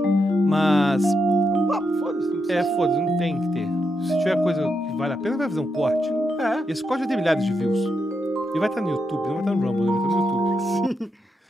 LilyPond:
\new Staff \with { instrumentName = "Vibraphone" } { \time 3/4 \key ees \major \tempo 4 = 118 << { r2 f''4 | r2 f''4 | r2 ees''4 | r2 ees''4 |
r4 g''8 r4 bes'8 | r4 c'''8 r4. | r4 bes''8 r4. | } \\ { g8 f'8 d'8 f'8. r16 f'8 | ees'8 f'8 g'8 f'8. r16 f'8 | f8 ees'8 c'8 ees'8. r16 ees'8 | bes8 ees'8 aes'8 ees'8. r16 ees'8 |
ees'16 ees'16 g'16 ees'8 ees'16 ees''16 ees'16 g16 f'8 f'16 | ees'16 g'16 c''16 g'8 g'16 g''16 g'16 a'16 g'16 g''16 g'16 | g16 f'16 bes'16 f'8 f'16 f''16 f'16 g'16 f'16 f''16 f'16 | } >> }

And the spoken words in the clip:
Mas, Papo, foda-se. É, foda-se, não tem que ter. Se tiver coisa que vale a pena, vai fazer um corte. É. Esse corte vai ter milhares de views. E vai estar no YouTube, não vai estar no Rumble, né? vai estar no YouTube. Sim.